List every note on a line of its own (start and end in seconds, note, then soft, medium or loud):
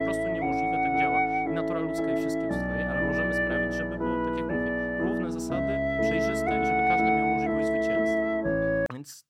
0.00 2.51 A1 soft
0.00 0.39 C#4 soft
0.00 0.39 E4 soft
0.00 0.39 A4 soft
0.00 0.43 E5 medium
0.42 0.90 C#4 soft
0.42 0.91 E4 soft
0.42 0.91 A4 soft
0.42 1.48 F#5 medium
0.94 1.42 C#4 soft
0.94 1.42 E4 soft
0.94 1.42 A4 soft
1.46 1.94 C#4 soft
1.46 1.94 E4 soft
1.46 1.94 A4 soft
1.46 2.51 E5 soft
1.98 2.45 C#4 soft
1.98 2.45 E4 soft
1.98 2.45 A4 soft
2.49 2.98 B1 soft
2.49 3.98 D5 medium
3.00 3.46 B3 soft
3.00 3.46 E4 soft
3.00 3.47 G#4 soft
3.50 3.96 B3 soft
3.50 3.96 E4 soft
3.50 3.96 G#4 soft
3.99 4.46 B3 soft
3.99 4.46 E4 soft
3.99 4.46 G#4 soft
3.99 4.50 B4 medium
4.49 4.96 B3 soft
4.49 4.96 E4 soft
4.49 4.96 G#4 soft
4.49 5.22 D5 medium
4.99 5.45 B3 soft
4.99 5.45 E4 soft
4.99 5.45 G#4 soft
5.49 5.97 C#2 soft
5.49 6.48 E5 medium
5.98 6.43 A3 soft
5.98 6.44 E4 soft
5.98 6.44 A4 soft
6.47 6.93 A3 soft
6.47 6.93 E4 soft
6.47 6.93 A4 soft
6.47 7.48 F#5 medium
6.99 7.43 A3 soft
6.99 7.43 E4 soft
6.99 7.43 A4 soft
7.46 7.91 A3 soft
7.46 7.91 E4 soft
7.46 7.92 A4 soft
7.46 8.43 E5 medium
7.95 8.39 A3 soft
7.95 8.40 E4 soft
7.95 8.40 A4 soft
8.43 8.86 A1 medium
8.43 8.86 C#5 medium